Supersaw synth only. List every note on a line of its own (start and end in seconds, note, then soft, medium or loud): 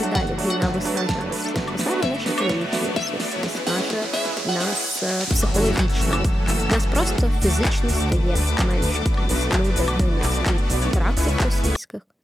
0.00 0.24 A3 medium
0.00 0.24 D4 medium
0.00 0.24 F#4 medium
0.27 0.59 A3 medium
0.27 0.59 D4 medium
0.27 0.59 F#4 medium
0.62 1.06 A3 medium
0.62 1.06 D4 medium
0.62 1.06 B4 medium
1.09 1.41 A3 medium
1.09 1.41 D4 medium
1.09 1.41 B4 medium
1.44 1.54 A3 medium
1.44 1.54 D4 medium
1.44 1.54 A4 loud
1.56 1.75 A3 medium
1.56 1.75 B3 medium
1.56 1.75 D4 medium
1.56 1.75 F#4 medium
1.56 1.75 B4 loud
1.79 2.11 A3 medium
1.79 2.11 B3 medium
1.79 2.11 D4 medium
1.79 2.11 F#4 medium
1.79 2.11 B4 medium
2.14 2.47 A3 medium
2.14 2.47 B3 medium
2.14 2.47 D4 medium
2.14 2.47 F#4 medium
2.14 2.47 B4 medium
2.49 2.94 A3 medium
2.49 2.94 B3 medium
2.49 2.94 D4 medium
2.49 2.94 F#4 medium
2.49 2.94 D5 medium
2.96 3.29 A3 medium
2.96 3.29 B3 medium
2.96 3.29 D4 medium
2.96 3.29 F#4 medium
2.96 3.29 D5 medium
3.32 3.41 A3 medium
3.32 3.41 B3 medium
3.32 3.41 D4 medium
3.32 3.41 F#4 medium
3.32 3.41 C#5 loud
3.43 3.62 G#3 medium
3.43 3.62 B3 medium
3.43 3.62 C#4 medium
3.43 3.62 E4 medium
3.43 3.62 B4 medium
3.67 3.99 G#3 medium
3.67 3.99 B3 medium
3.67 3.99 C#4 medium
3.67 3.99 E4 medium
3.67 3.99 B4 medium
4.02 4.34 G#3 medium
4.02 4.34 B3 medium
4.02 4.34 C#4 medium
4.02 4.34 E4 medium
4.02 4.34 B4 medium
4.37 4.58 G#3 medium
4.37 4.58 B3 medium
4.37 4.58 C#4 medium
4.37 4.58 E4 medium
4.37 4.58 E5 medium
4.61 4.84 G#3 medium
4.61 4.84 B3 medium
4.61 4.84 C#4 medium
4.61 4.84 E4 medium
4.61 4.84 G#4 medium
5.31 5.50 E3 medium
5.31 5.50 F#3 medium
5.31 5.50 A3 medium
5.31 5.50 C#4 medium
5.31 5.50 F#4 loud
5.54 5.87 E3 medium
5.54 5.87 F#3 medium
5.54 5.87 A3 medium
5.54 5.87 C#4 medium
5.54 5.87 F#4 medium
5.89 6.22 E3 medium
5.89 6.22 F#3 medium
5.89 6.22 A3 medium
5.89 6.22 C#4 medium
5.89 6.22 F#4 medium
6.24 6.69 E3 medium
6.24 6.69 F#3 medium
6.24 6.69 A3 medium
6.24 6.69 C#4 medium
6.24 6.69 A4 medium
6.71 7.04 E3 medium
6.71 7.04 F#3 medium
6.71 7.04 A3 medium
6.71 7.04 C#4 medium
6.71 7.04 A4 medium
7.07 7.16 E3 medium
7.07 7.16 F#3 medium
7.07 7.16 A3 medium
7.07 7.16 C#4 medium
7.07 7.16 G#4 loud
7.18 7.37 A3 medium
7.18 7.37 D4 medium
7.18 7.37 F#4 loud
7.42 7.74 A3 medium
7.42 7.74 D4 medium
7.42 7.74 F#4 medium
7.77 8.09 A3 medium
7.77 8.09 D4 medium
7.77 8.09 F#4 medium
8.12 8.56 A3 medium
8.12 8.56 D4 medium
8.12 8.56 B4 medium
8.59 8.91 A3 medium
8.59 8.91 D4 medium
8.59 8.91 B4 medium
8.94 9.04 A3 medium
8.94 9.04 D4 medium
8.94 9.04 A4 loud
9.06 9.25 A3 medium
9.06 9.25 B3 medium
9.06 9.25 D4 medium
9.06 9.25 F#4 medium
9.06 9.25 B4 loud
9.29 9.61 A3 medium
9.29 9.61 B3 medium
9.29 9.61 D4 medium
9.29 9.62 F#4 medium
9.29 9.61 B4 medium
9.64 9.97 A3 medium
9.64 9.97 B3 medium
9.64 9.97 D4 medium
9.64 9.97 F#4 medium
9.64 9.97 B4 medium
9.99 10.44 A3 medium
9.99 10.44 B3 medium
9.99 10.44 D4 medium
9.99 10.44 F#4 medium
9.99 10.44 D5 medium
10.46 10.79 A3 medium
10.46 10.79 B3 medium
10.46 10.79 D4 medium
10.46 10.79 F#4 medium
10.46 10.79 D5 medium
10.81 10.91 A3 medium
10.81 10.91 B3 medium
10.81 10.91 D4 medium
10.81 10.91 F#4 medium
10.81 10.91 C#5 loud
10.93 11.12 G#3 medium
10.93 11.12 B3 medium
10.93 11.12 C#4 medium
10.93 11.12 E4 medium
10.93 11.12 B4 loud
11.17 11.49 G#3 medium
11.17 11.49 B3 medium
11.17 11.49 C#4 medium
11.17 11.49 E4 medium
11.17 11.49 B4 medium
11.52 11.76 G#3 medium
11.52 11.76 B3 medium
11.52 11.76 C#4 medium
11.52 11.76 E4 medium
11.52 11.76 B4 medium